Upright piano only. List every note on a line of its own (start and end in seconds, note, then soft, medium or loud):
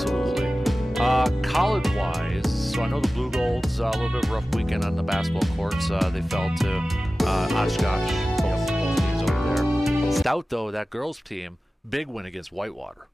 0.00 0.17 D3 medium
0.00 0.17 G3 medium
0.00 0.09 B3 medium
0.00 2.46 C#4 medium
0.00 2.46 C#5 medium
0.06 0.63 B3 medium
0.06 0.68 B4 medium
0.65 0.94 A3 medium
0.65 0.93 A4 medium
0.95 1.23 D3 soft
0.95 1.23 G3 soft
0.95 1.52 B3 medium
0.95 1.51 B4 medium
2.44 2.84 D#3 medium
2.44 2.84 A3 soft
2.44 2.85 C#4 medium
4.52 4.92 E3 medium
4.52 4.92 G#3 medium
4.52 4.93 B3 medium
7.20 8.05 A2 medium
7.20 7.48 C#4 medium
7.20 7.48 E4 medium
7.20 7.48 F#4 medium
7.20 7.49 A4 loud
7.50 7.63 C#4 medium
7.50 7.63 E4 medium
7.50 7.63 F#4 medium
7.50 7.64 B4 medium
7.64 8.77 C#4 medium
7.64 8.77 E4 medium
7.64 8.77 F#4 medium
7.64 8.77 A4 medium
9.28 10.13 B2 medium
9.28 9.98 B3 medium
9.28 9.98 D4 medium
9.28 9.98 G4 medium
9.28 9.98 B4 medium
10.02 10.22 B3 medium
10.02 10.22 D4 medium
10.02 10.22 G4 medium
10.02 10.22 B4 loud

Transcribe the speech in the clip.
Absolutely. Uh, college wise, so I know the Blugolds uh, a little bit of a rough weekend on the basketball courts. Uh, they fell to uh, Oshkosh, both both teams over there. Stout though, that girls team, big win against Whitewater.